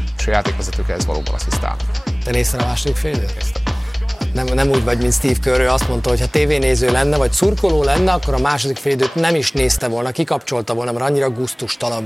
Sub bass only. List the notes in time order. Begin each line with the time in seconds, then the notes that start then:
0.19 A1
0.73 A1
1.26 A1
1.41 A1
1.80 A1
2.33 A1
2.87 A1
3.41 A1
3.55 A1
3.94 A1
4.48 A1
5.01 A1
5.55 A1
5.69 A1
6.09 A1
6.62 A1
7.16 A1
7.69 A1
7.84 A1
8.23 A1
9.57 A1